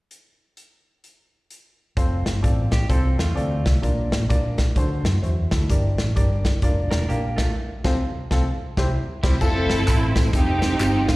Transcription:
0.11 closed hi-hat
0.57 closed hi-hat
1.04 closed hi-hat
1.50 closed hi-hat
1.97 F1 C4 F4 A4 C5, kick, closed hi-hat
2.26 G1, snare, closed hi-hat
2.43 A1 C4 F4 A4 D5, kick, closed hi-hat
2.72 G4, kick, snare, closed hi-hat
2.89 C2 C4 F4 A4 C5, kick, closed hi-hat
3.19 E2 A3 F4, snare, closed hi-hat
3.35 D2 C4 F4 A4 D5, closed hi-hat
3.66 C2, kick, snare, closed hi-hat
3.82 A#1 A#2 D4 F4 A#4 D5, kick, closed hi-hat
4.12 A1, snare, closed hi-hat
4.29 A#1 D4 F4 A#4 D5, kick, closed hi-hat
4.58 kick, snare, closed hi-hat
4.76 D2 D3 D4 F#4 A4 C5, kick, closed hi-hat
5.05 F#2, snare, closed hi-hat
5.23 E2 F#4 C5 E5, closed hi-hat
5.51 D2 E4 A4, kick, snare, closed hi-hat
5.70 G1 G2 D4 G4 A#4 D5, kick, closed hi-hat
5.98 A1, snare, closed hi-hat
6.15 G1 D4 G4 A#4 D5, kick, closed hi-hat
6.45 kick, snare, closed hi-hat
6.62 F1 D4 F4 A#4 D5, kick, closed hi-hat
6.91 E1 D4 A#4, snare, closed hi-hat
7.09 A#1 A#3 D4 F4 G4 A#4 F5, closed hi-hat
7.36 A3 F4, kick, snare, closed hi-hat
7.84 C2 C3 C4 F4 A4 C5, kick, snare, crash
8.31 C2 C4 F4 A4, kick, snare
8.77 C2 C3 C4 E4 G4 C5, kick, snare
9.23 C2 G3 C4 E4 G4 C5, kick, snare, crash
9.41 F1 C4 E4 F4 A4, kick, crash, tambourine
9.70 G1, snare, closed hi-hat, tambourine
9.88 A1 C4 E4 F4 A4, kick, clap, closed hi-hat, tambourine
10.15 kick, snare, closed hi-hat, tambourine
10.33 F1 C4 D#4 F4 G4 A4, kick, closed hi-hat, tambourine
10.62 snare, closed hi-hat, tambourine
10.80 G1 C4 D#4 F4 G4, clap, closed hi-hat, tambourine
11.07 A1 F4, kick, snare, closed hi-hat, tambourine

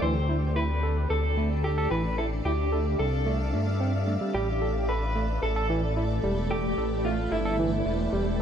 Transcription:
Already playing: C4 A4 D5 G5
0.02 D2 E3 D4 C5
0.29 E4
0.56 E4 B4
0.83 A4
1.10 D2 A4
1.23 E5
1.37 A3
1.64 G4 A4
1.73 F5
1.78 A4
1.91 A1 E3 B4
2.18 E4 A4
2.45 D2 E4 G4
2.72 A4
2.99 C2 A4
3.26 A3
3.53 G2 A3
3.80 C4
4.08 A3
4.21 G3
4.35 A1 G3 A3 G4
4.40 A4
4.62 A4 B4
4.89 A4 B4
5.16 A3
5.43 A1 A4
5.56 A4
5.70 E3 C5
5.97 E4
6.23 E1 G3 G5
6.51 G4 A4
6.78 A1 A4
7.05 A3 F4
7.32 G1 E4 A4
7.45 A4
7.59 E3
7.86 E1 E4
8.13 E1 G3

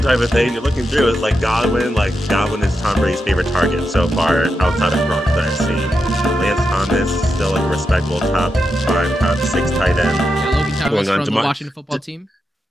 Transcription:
0.00 A#1, high conga, long guiro
0.32 D2 D4 G4 A#4, bombo low, bombo rim, high conga, high timbale, short guiro
0.48 high timbale, short guiro
0.65 F1, bombo low, high conga, high timbale, long guiro
0.82 high conga
0.98 C4 F4 A4, bombo rim, high conga, high timbale, short guiro
1.14 high timbale, short guiro
1.31 A1, bombo low, bombo rim, high conga, high timbale, long guiro
1.64 F1 C4 F4 A4, bombo rim, high conga, high timbale, low timbale, short guiro
1.80 high conga, high timbale, short guiro
1.97 G1, bombo low, high conga, high timbale, long guiro
2.29 D4 G4 A#4, bombo rim, high conga, high timbale, short guiro
2.46 high timbale, short guiro
2.62 A#1, bombo low, bombo rim, high conga, high timbale, long guiro
2.95 D2 D4 G4 C5, bombo low, bombo rim, high conga, high timbale, short guiro
3.13 high timbale, short guiro
3.29 F1, bombo low, high conga, high timbale, long guiro
3.46 high timbale
3.62 C4 F4 A4, bombo rim, high conga, short guiro
3.79 low timbale, short guiro
3.94 A1, bombo low, bombo rim, high conga, long guiro
4.12 high conga, low timbale
4.28 C2 C4 F4 A4, bombo rim, low conga, low timbale, short guiro
4.45 low conga, low timbale, short guiro
4.61 G1 A#4, bombo low, cowbell, high conga, long guiro
4.77 D2 C5, high conga
4.91 D4 C#5, bombo rim, high conga
4.95 G4 A#4 D5, short guiro
5.11 short guiro
5.26 D2, bombo low, bombo rim, cowbell, high conga, long guiro
5.44 C5
5.60 C2 D4 G4 A#4, bombo rim, high conga, short guiro
5.76 C5, high conga, short guiro
5.92 F1 F4, bombo low, cowbell, high conga, long guiro
6.05 C2 E4, high conga
6.09 F4
6.24 C4 F4 A4, bombo rim, high conga, short guiro
6.40 low conga, short guiro
6.58 C2, bombo low, bombo rim, cowbell, high conga, long guiro
6.90 F1 C4 F4 A4, bombo rim, high conga, low conga, low timbale, short guiro
7.07 short guiro
7.23 G1, bombo low, cowbell, high conga, long guiro
7.40 D2
7.56 D4 G4 A#4, bombo rim, high conga, short guiro
7.72 short guiro
7.89 D2, bombo low, cowbell, high conga, long guiro
8.21 G1 D4 G4 A#4, bombo rim, high conga, short guiro
8.38 high conga, short guiro
8.54 F1 C5, bombo low, cowbell, high conga, long guiro
8.72 C2 C5, high conga
8.84 C#5, bombo rim
8.88 C4 F4 A4 D5, high conga, short guiro
9.04 short guiro
9.21 C2, bombo low, cowbell, high conga, long guiro
9.37 C5
9.43 high conga
9.53 F1 C4 F4 G4 C5, bombo rim, short guiro
9.65 low conga
9.70 C5, short guiro
9.76 low conga
9.86 G1 F4, bombo low, cowbell, high conga, long guiro
9.98 F#4
10.03 D2 G4, high conga
10.19 D4 G4 A#4, bombo rim, high conga, short guiro
10.36 short guiro
10.52 D2, bombo low, cowbell, high conga, long guiro
10.84 D4 F5

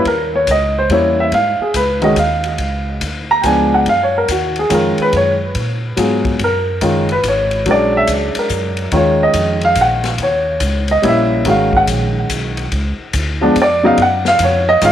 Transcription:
0.05 D#2 A#4, kick, ride
0.35 C#5
0.47 C#2 D#5, kick, hi-hat pedal, ride
0.78 C5
0.89 E2 G3 A#3 C#4 E4 C#5, kick, ride
1.20 E5
1.32 G#2 F5, kick, ride
1.59 G#4, muted upright bass stroke
1.74 C#2 B4, kick, hi-hat pedal, ride
2.02 D#3 G#3 C#4 F#4 D#5, ride
2.16 D#2 F5, kick, hi-hat pedal, ride
2.44 ride
2.58 C#2, kick, ride
3.01 D2, kick, hi-hat pedal, ride
3.31 A#5
3.42 C#2 F3 G#3 B3 D4 G5, kick, hi-hat pedal, ride
3.46 G#5
3.74 F#5
3.86 F#2 F5, kick, ride
4.03 C#5
4.18 A#4
4.28 D#2 F#4, kick, hi-hat pedal, ride
4.56 G#4, ride
4.70 F2 D#3 G#3 C#4 F4, kick, hi-hat pedal, ride
4.74 A#4
4.98 B4, muted upright bass stroke, ride
5.13 F#2 C#5, kick, ride
5.55 A#2, kick, ride
5.97 G#2 F#3 B3 F4 G#4, kick, hi-hat pedal, ride
6.25 kick, ride
6.39 F#2, kick, ride
6.44 A#4
6.81 F#1 D#3 G#3 C#4 F4, kick, hi-hat pedal, ride
7.09 B4, ride
7.23 G#1, kick, hi-hat pedal, ride
7.28 C#5
7.51 ride
7.66 A#1 F#3 G#3 C#4 D4, kick, ride
7.71 D5
7.97 E5
8.07 C#2, kick, hi-hat pedal, ride
8.35 muted upright bass stroke, ride
8.39 A#4
8.49 F#2, kick, hi-hat pedal
8.77 ride
8.92 D#2 D#3 G#3 C#4 F4, kick, ride
8.97 C#5
9.23 D#5
9.34 F2, kick, hi-hat pedal, ride
9.61 F5, ride
9.75 A#1, kick, hi-hat pedal, ride
9.81 F#5
10.04 snare, ride
10.18 D#2, kick, ride
10.23 C#5
10.60 C#2, kick, hi-hat pedal, ride
10.88 D#5, ride
11.02 A#1 G3 A#3 C#4 E4, kick, ride
11.08 E5
11.45 G#1 D#3 G#3 C#4 F#4, kick, ride
11.50 F5
11.73 F#5, kick
11.87 A#1, kick, hi-hat pedal, ride
12.29 B1, kick, hi-hat pedal, ride
12.57 ride
12.72 C#2, kick, ride
12.99 muted upright bass stroke
13.13 D2, kick, hi-hat pedal, ride
13.41 F3 G#3 B3 D4
13.56 F2, kick, ride
13.62 D5
13.83 C#3 F#3 B3 D#4 F5
13.97 F#2, kick, ride
14.02 F#5
14.25 F5, snare
14.39 F2, kick, hi-hat pedal, ride
14.44 C#5
14.69 D#5
14.81 G#2 D#3 G#3 C#4 F4 F5, kick, hi-hat pedal, ride

